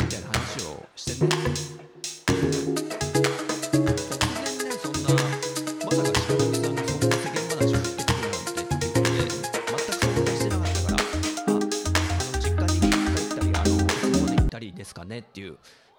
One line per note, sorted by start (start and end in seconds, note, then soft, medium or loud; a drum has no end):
0.00 clap soft
0.00 low conga medium
0.10 closed hi-hat medium
0.10 open hi-hat loud
0.24 closed hi-hat soft
0.34 clap loud
0.34 closed hi-hat medium
0.34 low conga medium
0.48 snare soft
0.59 closed hi-hat medium
0.59 open hi-hat loud
0.73 closed hi-hat soft
0.83 closed hi-hat medium
1.07 closed hi-hat medium
1.07 open hi-hat loud
1.07 high conga medium
1.21 1.45 D#3 loud
1.21 1.45 C#4 medium
1.21 1.45 F4 medium
1.21 1.45 F#4 medium
1.21 1.45 A#4 loud
1.21 snare soft
1.31 clap loud
1.45 cross-stick medium
1.45 high conga medium
1.56 closed hi-hat medium
1.56 open hi-hat loud
1.79 closed hi-hat medium
2.04 closed hi-hat medium
2.04 open hi-hat loud
2.28 2.38 D#3 medium
2.28 2.39 C#4 medium
2.28 2.39 F4 medium
2.28 2.39 F#4 medium
2.28 2.39 A#4 medium
2.28 snare loud
2.28 clap loud
2.28 low conga medium
2.42 2.63 D#3 medium
2.42 2.63 C#4 medium
2.42 2.63 F4 medium
2.42 2.63 F#4 medium
2.42 2.63 G#4 medium
2.42 high conga medium
2.52 snare soft
2.52 closed hi-hat medium
2.52 open hi-hat loud
2.66 2.75 D#3 medium
2.66 2.75 C#4 medium
2.66 2.75 F4 medium
2.66 2.75 F#4 medium
2.66 2.76 G#4 medium
2.76 2.80 D#4 medium
2.76 closed hi-hat medium
2.76 maracas medium
2.90 2.95 E5 medium
2.90 snare soft
2.90 maracas soft
3.01 3.04 G#4 medium
3.01 closed hi-hat medium
3.01 open hi-hat loud
3.01 high conga medium
3.14 3.28 C#3 medium
3.14 3.28 D#4 medium
3.14 3.28 E4 medium
3.14 3.22 G#4 loud
3.14 3.28 G#4 medium
3.14 3.29 B4 medium
3.14 maracas medium
3.24 3.34 B4 medium
3.24 clap loud
3.24 closed hi-hat medium
3.24 maracas medium
3.38 3.46 D#4 medium
3.38 maracas soft
3.49 3.53 D#4 medium
3.49 cross-stick medium
3.49 snare soft
3.49 closed hi-hat medium
3.49 open hi-hat loud
3.63 3.68 E5 medium
3.63 maracas medium
3.73 3.89 C#3 loud
3.73 3.90 D#4 medium
3.73 3.90 E4 medium
3.73 3.77 G#4 medium
3.73 3.90 G#4 medium
3.73 3.90 C#5 loud
3.73 closed hi-hat medium
3.73 maracas medium
3.87 3.94 G#4 loud
3.87 clap soft
3.87 low conga medium
3.87 maracas soft
3.97 4.07 B4 medium
3.97 closed hi-hat medium
3.97 open hi-hat loud
4.11 4.18 D#4 medium
4.11 closed hi-hat soft
4.11 maracas medium
4.21 4.26 D#4 medium
4.21 clap loud
4.21 closed hi-hat medium
4.21 low conga medium
4.21 maracas medium
4.35 4.40 E5 medium
4.35 snare soft
4.35 maracas soft
4.46 4.50 G#4 medium
4.46 closed hi-hat medium
4.46 open hi-hat loud
4.59 4.67 G#4 loud
4.59 closed hi-hat soft
4.59 maracas medium
4.70 4.80 B4 medium
4.70 closed hi-hat medium
4.70 maracas medium
4.84 4.91 D#4 medium
4.84 maracas soft
4.94 4.98 D#4 medium
4.94 closed hi-hat medium
4.94 open hi-hat loud
4.94 high conga medium
5.08 5.32 C#3 loud
5.08 5.32 D#4 medium
5.08 5.32 E4 medium
5.08 5.32 G#4 medium
5.08 5.32 B4 loud
5.08 5.13 E5 medium
5.08 snare soft
5.08 maracas medium
5.18 5.22 G#4 medium
5.18 clap loud
5.18 closed hi-hat medium
5.18 maracas medium
5.32 5.39 G#4 loud
5.32 maracas soft
5.43 5.52 B4 medium
5.43 closed hi-hat medium
5.43 open hi-hat medium
5.56 5.64 D#4 medium
5.56 maracas medium
5.66 5.71 D#4 medium
5.66 closed hi-hat medium
5.66 maracas medium
5.81 5.85 E5 medium
5.81 maracas soft
5.90 6.07 C#3 medium
5.90 6.07 D#4 medium
5.90 6.07 E4 medium
5.90 5.95 G#4 medium
5.90 6.07 G#4 medium
5.90 6.08 B4 loud
5.90 closed hi-hat medium
5.90 open hi-hat loud
6.05 6.12 G#4 loud
6.05 maracas medium
6.15 6.25 B4 medium
6.15 clap loud
6.15 closed hi-hat medium
6.15 low conga medium
6.15 maracas medium
6.29 6.38 C#3 medium
6.29 6.38 D#4 medium
6.29 6.36 D#4 medium
6.29 6.38 E4 medium
6.29 6.38 G#4 medium
6.29 6.38 B4 medium
6.29 maracas soft
6.38 6.98 A#2 medium
6.38 6.98 C#4 medium
6.38 6.43 D#4 medium
6.38 6.98 F4 medium
6.38 6.99 G#4 medium
6.38 6.99 A#4 loud
6.38 closed hi-hat medium
6.38 open hi-hat medium
6.53 6.58 E5 medium
6.53 maracas medium
6.63 6.67 A#4 medium
6.63 closed hi-hat medium
6.63 maracas medium
6.77 6.85 A#4 loud
6.77 snare soft
6.77 maracas soft
6.88 6.97 C5 medium
6.88 closed hi-hat medium
6.88 open hi-hat medium
6.88 high conga medium
7.01 7.15 A#2 medium
7.01 7.15 C#4 medium
7.01 7.09 F4 medium
7.01 7.15 F4 medium
7.01 7.15 G#4 medium
7.01 7.16 C5 medium
7.01 maracas medium
7.12 7.16 F4 medium
7.12 clap loud
7.12 maracas medium
7.26 7.31 G#5 medium
7.26 maracas soft
7.36 7.40 A#4 medium
7.36 cross-stick medium
7.36 snare soft
7.36 closed hi-hat medium
7.36 open hi-hat medium
7.50 7.57 A#4 loud
7.50 maracas medium
7.60 7.76 A#2 loud
7.60 7.77 C#4 medium
7.60 7.77 F4 medium
7.60 7.77 G#4 medium
7.60 7.70 C5 medium
7.60 7.77 C#5 loud
7.60 closed hi-hat medium
7.60 maracas medium
7.74 7.81 F4 medium
7.74 clap soft
7.74 low conga medium
7.74 maracas soft
7.84 7.88 F4 medium
7.84 closed hi-hat medium
7.84 open hi-hat medium
7.98 8.03 G#5 medium
7.98 closed hi-hat soft
7.98 maracas medium
8.08 8.13 A#4 medium
8.08 clap loud
8.08 low conga medium
8.08 maracas medium
8.22 8.30 A#4 loud
8.22 snare medium
8.22 maracas soft
8.33 8.42 C5 medium
8.33 closed hi-hat medium
8.33 open hi-hat medium
8.47 8.54 F4 medium
8.47 closed hi-hat soft
8.47 maracas medium
8.57 8.61 F4 medium
8.57 closed hi-hat medium
8.57 maracas medium
8.71 8.76 G#5 medium
8.71 high conga medium
8.71 maracas soft
8.81 8.85 A#4 medium
8.81 closed hi-hat medium
8.81 open hi-hat loud
8.81 high conga medium
8.95 9.19 A#2 loud
8.95 9.19 C#4 medium
8.95 9.19 F4 medium
8.95 9.19 G#4 medium
8.95 9.02 A#4 loud
8.95 9.19 C5 loud
8.95 snare soft
8.95 maracas medium
9.05 9.15 C5 medium
9.05 clap loud
9.05 closed hi-hat medium
9.05 maracas medium
9.19 9.27 F4 medium
9.19 cross-stick medium
9.19 high conga medium
9.19 maracas soft
9.30 9.34 F4 medium
9.30 closed hi-hat medium
9.30 open hi-hat loud
9.44 9.48 G#5 medium
9.44 maracas medium
9.53 9.58 A#4 medium
9.53 snare loud
9.53 closed hi-hat medium
9.53 maracas medium
9.67 9.75 A#4 loud
9.67 clap soft
9.67 maracas soft
9.78 9.82 A#4 medium
9.78 snare loud
9.78 closed hi-hat medium
9.78 open hi-hat loud
9.92 9.99 F4 loud
9.92 open hi-hat medium
9.92 maracas medium
10.02 10.13 A#2 medium
10.02 10.13 C#4 medium
10.02 10.13 F4 medium
10.02 10.13 G#4 medium
10.02 10.13 C5 loud
10.02 10.06 C#5 medium
10.02 snare soft
10.02 clap loud
10.02 low conga medium
10.02 maracas medium
10.16 10.37 A#2 medium
10.16 10.37 C#4 medium
10.16 10.37 F4 medium
10.16 10.37 G#4 medium
10.16 10.23 A#4 medium
10.16 10.37 A#4 loud
10.16 high conga medium
10.16 maracas soft
10.26 10.33 A#4 loud
10.26 snare loud
10.26 closed hi-hat medium
10.26 open hi-hat medium
10.40 10.49 A#2 medium
10.40 10.49 C#4 medium
10.40 10.49 F4 medium
10.40 10.50 G#4 medium
10.40 10.50 A#4 medium
10.40 10.47 C5 medium
10.40 maracas medium
10.50 10.90 F2 loud
10.50 10.54 D#4 medium
10.50 closed hi-hat medium
10.65 10.69 F5 medium
10.65 snare soft
10.75 10.79 G4 medium
10.75 closed hi-hat medium
10.75 open hi-hat loud
10.88 10.97 F1 loud
10.88 11.02 G#3 medium
10.88 11.02 C4 medium
10.88 11.02 D#4 medium
10.88 10.96 G4 loud
10.88 11.03 G4 medium
10.88 closed hi-hat medium
10.99 11.09 G#4 medium
10.99 snare loud
10.99 clap loud
10.99 closed hi-hat medium
11.13 11.21 F2 medium
11.13 11.20 D#4 medium
11.13 closed hi-hat soft
11.23 11.27 D#4 medium
11.23 snare soft
11.23 closed hi-hat medium
11.23 open hi-hat loud
11.37 11.42 F5 medium
11.37 closed hi-hat medium
11.47 11.64 G#3 medium
11.47 11.64 C4 medium
11.47 11.64 D#4 medium
11.47 11.51 G4 medium
11.47 11.64 G#4 loud
11.47 closed hi-hat medium
11.61 11.68 G4 loud
11.61 closed hi-hat medium
11.72 11.81 G#4 medium
11.72 closed hi-hat medium
11.72 open hi-hat loud
11.85 12.05 F2 loud
11.85 11.93 D#4 medium
11.85 closed hi-hat medium
11.85 closed hi-hat soft
11.96 12.00 D#4 medium
11.96 snare loud
11.96 clap loud
12.09 12.18 F2 loud
12.09 12.14 F5 medium
12.09 snare medium
12.09 closed hi-hat medium
12.20 12.24 G4 medium
12.20 closed hi-hat medium
12.20 open hi-hat loud
12.34 12.42 C2 medium
12.34 12.41 G4 loud
12.34 closed hi-hat medium
12.34 closed hi-hat soft
12.44 12.84 F2 loud
12.44 12.54 G#4 medium
12.44 closed hi-hat medium
12.58 12.65 D#4 medium
12.68 12.72 D#4 medium
12.68 closed hi-hat medium
12.68 open hi-hat loud
12.82 12.91 F1 loud
12.82 13.06 G#3 medium
12.82 13.06 C4 medium
12.82 13.06 D#4 medium
12.82 13.06 G4 loud
12.82 12.87 F5 medium
12.82 snare soft
12.82 closed hi-hat medium
12.92 12.96 G4 medium
12.92 snare loud
12.92 clap loud
12.92 closed hi-hat medium
13.06 13.15 F2 medium
13.06 13.14 G4 loud
13.06 closed hi-hat soft
13.17 13.26 G#4 medium
13.17 closed hi-hat medium
13.17 open hi-hat loud
13.31 13.38 D#4 medium
13.31 closed hi-hat medium
13.41 13.52 F2 loud
13.41 13.45 D#4 medium
13.41 closed hi-hat medium
13.55 13.63 D#2 medium
13.55 13.60 F5 medium
13.55 clap soft
13.55 closed hi-hat medium
13.65 13.77 F2 medium
13.65 13.81 G#3 medium
13.65 13.81 C4 medium
13.65 13.82 D#4 medium
13.65 13.69 G4 medium
13.65 13.82 G4 loud
13.65 closed hi-hat medium
13.65 open hi-hat loud
13.79 13.88 F2 loud
13.79 13.86 G4 loud
13.79 closed hi-hat medium
13.89 13.99 G#4 medium
13.89 snare loud
13.89 clap loud
13.89 closed hi-hat medium
14.03 14.12 G#3 medium
14.03 14.12 C4 medium
14.03 14.10 D#4 medium
14.03 14.12 D#4 medium
14.03 14.12 G4 medium
14.03 closed hi-hat medium
14.13 14.25 D#2 medium
14.13 14.49 F#3 loud
14.13 14.49 A#3 medium
14.13 14.49 C#4 medium
14.13 14.17 D#4 medium
14.13 14.49 D#4 loud
14.13 closed hi-hat medium
14.13 open hi-hat loud
14.27 14.32 F5 medium
14.27 closed hi-hat medium
14.38 14.49 D#2 loud
14.38 14.42 F#4 medium
14.38 kick loud
14.38 closed hi-hat medium